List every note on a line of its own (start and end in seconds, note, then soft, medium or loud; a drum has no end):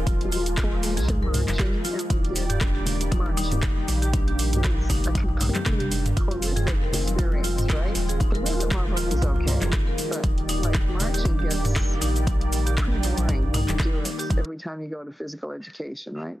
0.00 0.99 D#1 loud
0.00 2.06 D#3 medium
0.00 2.06 F3 medium
0.00 2.06 G#3 medium
0.00 2.06 F4 medium
0.06 2.08 A#3 medium
0.06 0.19 F4 medium
0.06 kick loud
0.06 closed hi-hat medium
0.06 muted conga medium
0.06 high conga medium
0.06 shaker soft
0.21 closed hi-hat soft
0.32 0.46 F4 loud
0.32 open hi-hat medium
0.32 muted conga soft
0.32 shaker medium
0.46 closed hi-hat soft
0.46 shaker medium
0.57 0.71 F4 medium
0.57 kick loud
0.57 cross-stick loud
0.57 clap loud
0.57 closed hi-hat medium
0.57 muted conga medium
0.57 shaker soft
0.83 open hi-hat medium
0.83 shaker medium
0.97 1.43 C2 medium
0.97 1.07 G#4 medium
0.97 closed hi-hat soft
0.97 muted conga soft
0.97 high conga medium
0.97 shaker medium
1.08 1.21 D#4 medium
1.08 kick loud
1.08 closed hi-hat medium
1.08 mid tom medium
1.08 high conga loud
1.08 shaker soft
1.22 1.29 A#4 medium
1.22 muted conga medium
1.34 mid tom medium
1.34 open hi-hat medium
1.34 low conga medium
1.34 shaker medium
1.48 1.68 F1 medium
1.48 clap soft
1.48 closed hi-hat soft
1.48 muted conga soft
1.48 high conga medium
1.48 shaker medium
1.59 1.72 F4 medium
1.59 kick loud
1.59 cross-stick loud
1.59 clap loud
1.59 closed hi-hat medium
1.59 shaker soft
1.85 1.98 F4 loud
1.85 open hi-hat medium
1.85 muted conga medium
1.85 shaker medium
1.99 closed hi-hat soft
1.99 shaker medium
2.10 3.72 D#1 loud
2.10 6.13 D#3 medium
2.10 6.13 G3 medium
2.10 6.13 A#3 medium
2.10 2.24 D#4 medium
2.10 6.13 G4 medium
2.10 4.12 D5 medium
2.10 kick loud
2.10 closed hi-hat medium
2.10 muted conga medium
2.10 high conga medium
2.10 shaker soft
2.25 closed hi-hat soft
2.36 open hi-hat medium
2.36 muted conga soft
2.36 shaker medium
2.50 2.60 G4 medium
2.50 closed hi-hat soft
2.50 mid tom medium
2.50 shaker medium
2.61 2.74 D4 medium
2.61 kick loud
2.61 cross-stick loud
2.61 clap loud
2.61 closed hi-hat medium
2.61 muted conga medium
2.61 shaker soft
2.75 2.81 G4 medium
2.86 open hi-hat medium
2.86 low conga medium
2.86 shaker medium
3.00 closed hi-hat soft
3.00 muted conga soft
3.00 high conga medium
3.00 shaker medium
3.12 3.24 D#4 medium
3.12 kick loud
3.12 closed hi-hat medium
3.12 high conga loud
3.12 shaker soft
3.26 muted conga medium
3.37 3.51 D#4 loud
3.37 open hi-hat medium
3.37 high conga medium
3.37 shaker medium
3.52 closed hi-hat soft
3.52 mid tom medium
3.52 muted conga soft
3.52 shaker medium
3.62 3.76 D#4 medium
3.62 kick loud
3.62 cross-stick loud
3.62 clap loud
3.62 closed hi-hat medium
3.62 high conga medium
3.62 low conga medium
3.62 shaker soft
3.88 4.99 A#1 medium
3.88 open hi-hat medium
3.88 muted conga medium
3.88 shaker medium
4.02 4.12 G4 medium
4.02 closed hi-hat soft
4.02 shaker medium
4.13 4.26 D4 medium
4.13 kick loud
4.13 closed hi-hat medium
4.13 muted conga medium
4.13 high conga medium
4.13 shaker soft
4.28 4.34 G4 medium
4.28 closed hi-hat soft
4.39 open hi-hat loud
4.39 muted conga soft
4.39 shaker medium
4.53 closed hi-hat soft
4.53 mid tom medium
4.53 shaker medium
4.63 4.77 D#4 medium
4.63 kick loud
4.63 cross-stick loud
4.63 clap loud
4.63 closed hi-hat medium
4.63 muted conga medium
4.63 shaker soft
4.90 5.03 D#4 loud
4.90 kick medium
4.90 open hi-hat loud
4.90 low conga medium
4.90 shaker medium
5.04 5.50 A#1 medium
5.04 closed hi-hat soft
5.04 muted conga soft
5.04 high conga medium
5.04 shaker medium
5.15 5.29 D#4 medium
5.15 kick loud
5.15 closed hi-hat medium
5.15 mid tom medium
5.15 high conga loud
5.15 shaker soft
5.28 muted conga medium
5.40 mid tom medium
5.40 open hi-hat medium
5.40 high tom medium
5.40 low conga medium
5.40 shaker medium
5.55 5.65 G4 medium
5.55 clap soft
5.55 closed hi-hat soft
5.55 muted conga soft
5.55 high conga medium
5.55 shaker medium
5.66 6.13 F1 loud
5.66 5.79 D4 medium
5.66 kick loud
5.66 cross-stick loud
5.66 clap loud
5.66 closed hi-hat medium
5.66 mid tom medium
5.66 shaker soft
5.80 5.86 G4 medium
5.80 closed hi-hat soft
5.80 mid tom medium
5.91 open hi-hat medium
5.91 muted conga medium
5.91 shaker medium
6.06 closed hi-hat soft
6.06 mid tom medium
6.06 shaker medium
6.17 7.79 F1 loud
6.17 14.46 D#3 medium
6.17 10.20 F3 medium
6.17 10.20 G#3 medium
6.17 8.18 C4 medium
6.17 6.30 F4 medium
6.17 10.20 F4 medium
6.17 kick loud
6.17 closed hi-hat medium
6.17 muted conga medium
6.17 high conga medium
6.17 shaker soft
6.31 closed hi-hat soft
6.42 open hi-hat medium
6.42 muted conga soft
6.42 shaker medium
6.56 6.67 G#4 medium
6.56 closed hi-hat soft
6.56 mid tom medium
6.56 shaker medium
6.68 6.80 D#4 medium
6.68 kick loud
6.68 cross-stick loud
6.68 clap loud
6.68 closed hi-hat medium
6.68 muted conga medium
6.68 shaker soft
6.82 6.88 A#4 medium
6.92 open hi-hat medium
6.92 low conga loud
6.92 shaker medium
7.07 closed hi-hat soft
7.07 muted conga soft
7.07 high conga medium
7.07 shaker medium
7.18 7.31 F4 medium
7.18 kick loud
7.18 closed hi-hat medium
7.18 high conga loud
7.18 shaker soft
7.32 muted conga medium
7.43 7.57 F4 loud
7.43 open hi-hat medium
7.43 high conga medium
7.43 shaker medium
7.58 closed hi-hat soft
7.58 mid tom medium
7.58 muted conga soft
7.58 shaker medium
7.68 7.83 F4 medium
7.68 kick loud
7.68 cross-stick loud
7.68 clap loud
7.68 closed hi-hat medium
7.68 high conga medium
7.68 low conga medium
7.68 shaker soft
7.95 9.12 D#1 loud
7.95 open hi-hat loud
7.95 muted conga medium
7.95 shaker medium
8.09 8.19 G#4 medium
8.09 closed hi-hat soft
8.09 shaker medium
8.20 10.22 A#3 medium
8.20 8.33 D#4 medium
8.20 kick loud
8.20 closed hi-hat medium
8.20 muted conga medium
8.20 high conga medium
8.20 shaker soft
8.34 8.40 A#4 medium
8.34 closed hi-hat soft
8.46 open hi-hat medium
8.46 muted conga soft
8.46 shaker loud
8.60 closed hi-hat soft
8.60 shaker medium
8.71 8.84 F4 medium
8.71 kick loud
8.71 cross-stick loud
8.71 clap loud
8.71 closed hi-hat medium
8.71 muted conga medium
8.71 shaker soft
8.97 9.10 F4 loud
8.97 open hi-hat medium
8.97 shaker loud
9.11 9.57 C2 medium
9.11 closed hi-hat soft
9.11 muted conga soft
9.11 high conga medium
9.11 shaker medium
9.22 9.35 F4 medium
9.22 kick loud
9.22 closed hi-hat medium
9.22 mid tom medium
9.22 high conga loud
9.22 shaker soft
9.36 muted conga soft
9.47 mid tom medium
9.47 open hi-hat medium
9.47 low conga medium
9.47 shaker loud
9.61 9.81 F1 medium
9.61 9.72 G#4 medium
9.61 clap soft
9.61 closed hi-hat soft
9.61 muted conga soft
9.61 high conga medium
9.61 shaker medium
9.73 9.86 D#4 medium
9.73 kick loud
9.73 cross-stick loud
9.73 clap medium
9.73 closed hi-hat medium
9.73 shaker soft
9.87 9.93 A#4 medium
9.98 open hi-hat medium
9.98 muted conga medium
9.98 shaker loud
10.12 closed hi-hat soft
10.12 shaker medium
10.23 11.86 D#1 loud
10.23 14.26 G3 medium
10.23 14.26 A#3 medium
10.23 10.36 D#4 medium
10.23 14.26 G4 medium
10.23 14.26 D5 medium
10.23 kick loud
10.23 closed hi-hat medium
10.23 muted conga medium
10.23 high conga medium
10.23 shaker soft
10.38 closed hi-hat soft
10.49 10.63 D#4 loud
10.49 open hi-hat medium
10.49 muted conga soft
10.49 shaker loud
10.63 closed hi-hat soft
10.63 mid tom medium
10.63 shaker medium
10.74 kick loud
10.74 cross-stick loud
10.74 clap loud
10.74 closed hi-hat medium
10.74 muted conga medium
10.74 shaker soft
11.00 open hi-hat medium
11.00 low conga medium
11.00 shaker loud
11.14 11.24 G4 medium
11.14 closed hi-hat soft
11.14 muted conga soft
11.14 high conga medium
11.14 shaker medium
11.25 11.38 D4 medium
11.25 kick loud
11.25 closed hi-hat medium
11.25 high conga loud
11.25 shaker soft
11.39 11.45 G4 medium
11.39 muted conga soft
11.51 open hi-hat medium
11.51 high conga medium
11.51 shaker loud
11.65 closed hi-hat soft
11.65 mid tom loud
11.65 muted conga soft
11.65 shaker medium
11.76 11.89 D#4 medium
11.76 kick loud
11.76 cross-stick loud
11.76 clap loud
11.76 closed hi-hat medium
11.76 high conga medium
11.76 low conga medium
11.76 shaker soft
12.01 13.13 A#1 medium
12.01 12.15 D#4 loud
12.01 open hi-hat medium
12.01 muted conga medium
12.01 shaker loud
12.16 closed hi-hat soft
12.16 shaker medium
12.27 12.40 D#4 medium
12.27 kick loud
12.27 closed hi-hat medium
12.27 muted conga soft
12.27 high conga medium
12.27 shaker soft
12.41 closed hi-hat soft
12.53 open hi-hat medium
12.53 muted conga soft
12.53 shaker loud
12.67 12.77 G4 medium
12.67 closed hi-hat soft
12.67 shaker medium
12.78 12.91 D4 medium
12.78 kick loud
12.78 cross-stick loud
12.78 clap loud
12.78 closed hi-hat medium
12.78 muted conga soft
12.78 shaker soft
12.92 12.98 G4 medium
13.03 open hi-hat medium
13.03 shaker loud
13.17 13.64 A#1 medium
13.17 closed hi-hat soft
13.17 muted conga soft
13.17 high conga medium
13.17 shaker medium
13.29 13.41 D#4 medium
13.29 kick loud
13.29 closed hi-hat medium
13.29 mid tom medium
13.29 high conga loud
13.29 shaker soft
13.43 muted conga medium
13.54 13.68 D#4 loud
13.54 mid tom loud
13.54 open hi-hat medium
13.54 low conga medium
13.54 shaker loud
13.68 13.88 D#1 medium
13.68 clap soft
13.68 closed hi-hat soft
13.68 muted conga soft
13.68 high conga medium
13.68 shaker medium
13.79 13.93 D#4 medium
13.79 kick loud
13.79 cross-stick loud
13.79 clap loud
13.79 closed hi-hat medium
13.79 shaker soft
14.05 open hi-hat medium
14.05 muted conga soft
14.05 shaker medium
14.19 14.29 G4 medium
14.19 closed hi-hat soft
14.19 shaker medium
14.30 14.46 F1 loud
14.30 14.46 F3 medium
14.30 14.46 G#3 medium
14.30 14.46 C4 medium
14.30 14.43 D#4 medium
14.30 14.46 F4 medium
14.30 kick loud
14.30 closed hi-hat medium
14.30 muted conga medium
14.30 high conga medium
14.30 shaker soft